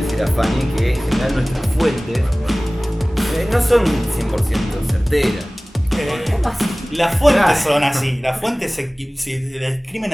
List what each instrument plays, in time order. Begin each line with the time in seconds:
Already playing: wobble bass A1, ambient pad D4 A4 E5
0.02 snare
0.09 closed hi-hat, ride
0.18 closed hi-hat
0.27 kick, closed hi-hat, ride
0.43 snare, closed hi-hat, ride
0.60 closed hi-hat, ride
0.78 kick, closed hi-hat, ride
0.86 ride
0.95 closed hi-hat, open hi-hat
1.12 wobble bass F1, snare, closed hi-hat, ride
1.21 snare, closed hi-hat
1.29 wobble bass F1, snare, closed hi-hat, ride
1.46 closed hi-hat, ride
1.55 snare, closed hi-hat, ride
1.64 kick, closed hi-hat
1.72 ride
1.80 snare, closed hi-hat, ride
1.98 closed hi-hat, ride
2.15 wobble bass D2, kick, closed hi-hat
2.32 kick, closed hi-hat
2.49 wobble bass A1, snare, closed hi-hat
2.66 closed hi-hat
2.84 closed hi-hat
2.92 closed hi-hat
3.01 kick, closed hi-hat
3.18 snare, closed hi-hat
3.35 closed hi-hat
3.52 kick, closed hi-hat
3.69 closed hi-hat
3.86 wobble bass A1, snare, closed hi-hat
3.95 snare
4.04 closed hi-hat
4.21 closed hi-hat
4.29 closed hi-hat
4.38 wobble bass F1, kick, closed hi-hat
4.55 wobble bass E1, snare, closed hi-hat
4.72 closed hi-hat
4.89 kick, closed hi-hat
5.06 kick, closed hi-hat
5.24 snare, closed hi-hat
5.41 closed hi-hat
5.58 closed hi-hat
5.66 closed hi-hat
5.75 kick, closed hi-hat
5.92 snare, closed hi-hat
6.09 closed hi-hat
6.26 kick, closed hi-hat
6.44 closed hi-hat
6.61 snare, closed hi-hat
6.69 snare, closed hi-hat
6.78 closed hi-hat
6.86 closed hi-hat
6.95 closed hi-hat
7.04 closed hi-hat
7.12 kick, closed hi-hat
7.29 snare, closed hi-hat
7.46 closed hi-hat